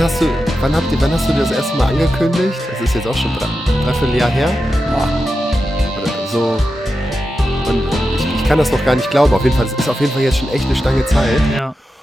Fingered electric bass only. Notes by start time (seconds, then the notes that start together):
Already playing: F1
0.21 F1
0.47 E1
0.74 F2
0.87 F1
1.14 F1
1.27 C2
1.80 C2
1.94 C2
3.14 C2
3.41 A1
3.67 D1
3.93 D1
4.20 C2
4.46 D2
4.60 D1
4.86 D1
5.00 F1
5.53 G1
5.66 G1
6.87 G1
7.13 G1
7.39 F1
7.66 F1
7.93 E1
8.19 F2
8.33 F1
8.59 F1
8.73 G1
9.25 C2
9.40 C2
10.59 C2
10.85 C2
11.11 D2
11.38 D2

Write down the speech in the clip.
hast du, wann habt ihr, wann hast du dir das erste Mal angekündigt? Das ist jetzt auch schon drei, dreiviertel Jahr her. boah, Oder so. Und, und ich, ich kann das noch gar nicht glauben. Auf jeden Fall, es ist auf jeden Fall jetzt schon echt eine Stange Zeit. ja,